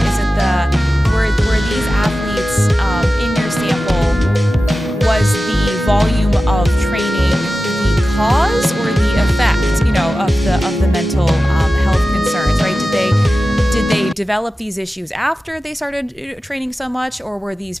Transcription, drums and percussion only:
0.01 snare
0.07 open hi-hat
0.40 open hi-hat
0.72 snare, open hi-hat
1.05 kick, open hi-hat
1.38 kick, open hi-hat, crash
1.71 open hi-hat
2.04 snare, open hi-hat
2.37 open hi-hat
2.70 kick, open hi-hat
3.03 kick, open hi-hat
3.36 snare, open hi-hat
3.57 snare
3.69 snare, open hi-hat
3.88 snare, open hi-hat
4.02 kick, open hi-hat
4.21 closed hi-hat
4.36 open hi-hat
4.54 kick
4.69 snare, open hi-hat
5.01 kick, open hi-hat
5.35 open hi-hat
5.67 open hi-hat
6.00 snare, open hi-hat
6.33 kick, open hi-hat
6.65 kick, open hi-hat
6.99 open hi-hat
7.32 snare, open hi-hat
7.64 open hi-hat
7.97 kick, open hi-hat
8.30 kick, open hi-hat
8.63 snare, open hi-hat
8.84 snare
8.96 kick, open hi-hat
9.17 snare
9.29 kick, open hi-hat
9.48 closed hi-hat
9.63 open hi-hat
9.81 kick
9.95 snare, open hi-hat
10.28 kick, open hi-hat
10.62 open hi-hat
10.95 open hi-hat
11.27 snare, open hi-hat
11.60 kick, open hi-hat
11.93 kick, open hi-hat
12.26 open hi-hat
12.59 snare, open hi-hat
12.92 open hi-hat
13.25 kick, open hi-hat
13.58 kick, open hi-hat
13.90 snare, open hi-hat

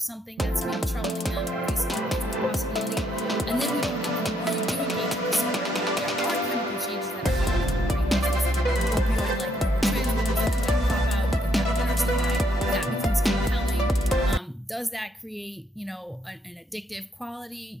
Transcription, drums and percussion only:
0.40 kick, snare, closed hi-hat
0.61 closed hi-hat
0.73 snare
0.83 kick, closed hi-hat
1.04 snare, closed hi-hat
1.10 closed hi-hat
1.15 closed hi-hat
1.20 closed hi-hat
1.25 kick, snare, closed hi-hat
1.47 closed hi-hat
1.68 kick, closed hi-hat
1.90 snare, closed hi-hat
1.94 closed hi-hat
1.97 closed hi-hat
2.11 kick, snare, closed hi-hat
2.33 closed hi-hat
2.54 kick, closed hi-hat
2.76 snare, closed hi-hat
2.81 closed hi-hat
2.87 closed hi-hat
2.92 closed hi-hat
2.97 kick, snare, closed hi-hat
3.18 closed hi-hat
3.30 snare
3.40 kick, closed hi-hat
3.61 snare, closed hi-hat
3.65 closed hi-hat
3.68 closed hi-hat
3.83 kick, snare, closed hi-hat
4.04 snare, closed hi-hat
4.25 kick, snare, closed hi-hat
4.47 snare, closed hi-hat
4.53 closed hi-hat
4.58 closed hi-hat
4.63 closed hi-hat
4.68 kick, snare, closed hi-hat
4.90 snare, closed hi-hat
5.11 kick, snare, closed hi-hat
5.33 snare, closed hi-hat
5.36 closed hi-hat
5.40 closed hi-hat
5.54 kick, snare, closed hi-hat
5.65 snare
5.76 snare, closed hi-hat
5.87 snare
5.97 kick, snare, closed hi-hat
6.08 snare
6.18 snare, closed hi-hat
6.24 closed hi-hat
6.30 snare, closed hi-hat
6.35 closed hi-hat
7.26 kick, closed hi-hat, crash
7.47 kick, closed hi-hat
7.68 closed hi-hat
7.90 kick, closed hi-hat
8.11 snare, closed hi-hat
8.33 closed hi-hat
8.54 closed hi-hat
8.76 closed hi-hat
8.81 closed hi-hat
8.87 closed hi-hat
8.92 closed hi-hat
8.97 kick, closed hi-hat
9.18 kick, closed hi-hat
9.40 closed hi-hat
9.61 kick, closed hi-hat
9.83 snare, closed hi-hat
10.04 closed hi-hat
10.26 closed hi-hat
10.47 kick, closed hi-hat
10.53 closed hi-hat
10.58 closed hi-hat
10.63 closed hi-hat
10.68 kick, closed hi-hat
10.90 kick, closed hi-hat
11.11 closed hi-hat
11.33 kick, closed hi-hat
11.54 snare, closed hi-hat
11.76 closed hi-hat
11.97 closed hi-hat
12.18 closed hi-hat
12.24 closed hi-hat
12.30 closed hi-hat
12.35 closed hi-hat
12.40 kick, closed hi-hat
12.61 kick, closed hi-hat
12.83 closed hi-hat
13.04 kick, closed hi-hat
13.26 snare, closed hi-hat
13.47 kick, closed hi-hat
13.68 closed hi-hat
13.90 kick, closed hi-hat
13.95 closed hi-hat
14.01 closed hi-hat
14.06 closed hi-hat
14.11 kick, closed hi-hat
14.33 kick, closed hi-hat

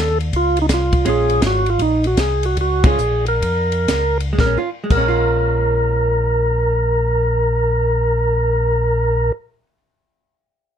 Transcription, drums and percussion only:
0.20 ride
0.33 kick, ride
0.57 ride
0.69 kick, snare, hi-hat pedal, ride
0.93 kick, ride
1.05 kick, ride
1.30 ride
1.42 kick, snare, hi-hat pedal, ride
1.66 ride
1.79 kick, ride
2.04 ride
2.17 kick, snare, hi-hat pedal, ride
2.43 ride
2.57 kick, ride
2.84 kick, ride
2.99 hi-hat pedal
3.26 ride
3.42 kick, ride
3.72 ride
3.88 kick, snare, hi-hat pedal, ride
4.20 ride
4.38 kick, snare
4.90 kick, crash

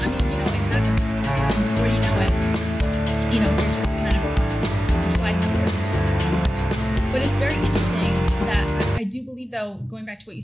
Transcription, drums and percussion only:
0.07 closed hi-hat
0.20 kick, closed hi-hat
0.33 closed hi-hat
0.46 snare
0.72 closed hi-hat
0.84 closed hi-hat
0.97 kick, closed hi-hat
1.24 closed hi-hat
1.37 closed hi-hat
1.50 snare
1.76 closed hi-hat
1.89 closed hi-hat
2.03 closed hi-hat
2.15 closed hi-hat
2.28 kick, closed hi-hat
2.41 closed hi-hat
2.54 snare
2.80 kick, closed hi-hat
2.93 closed hi-hat
3.06 closed hi-hat
3.20 closed hi-hat
3.32 closed hi-hat
3.45 closed hi-hat
3.58 snare
3.71 closed hi-hat
3.85 kick, closed hi-hat
3.98 closed hi-hat
4.11 kick, closed hi-hat
4.37 kick, closed hi-hat
4.51 closed hi-hat
4.63 snare
4.89 kick, closed hi-hat
5.02 closed hi-hat
5.15 kick, closed hi-hat
5.29 closed hi-hat
5.42 closed hi-hat
5.54 closed hi-hat
5.67 snare
5.93 closed hi-hat
6.06 closed hi-hat
6.20 closed hi-hat
6.45 kick, closed hi-hat
6.58 closed hi-hat
6.71 snare
6.97 kick, closed hi-hat
7.10 closed hi-hat
7.23 closed hi-hat
7.49 closed hi-hat
7.62 closed hi-hat
7.75 snare
8.01 closed hi-hat
8.15 closed hi-hat
8.28 kick, closed hi-hat
8.42 closed hi-hat
8.54 kick, closed hi-hat
8.68 closed hi-hat
8.80 snare

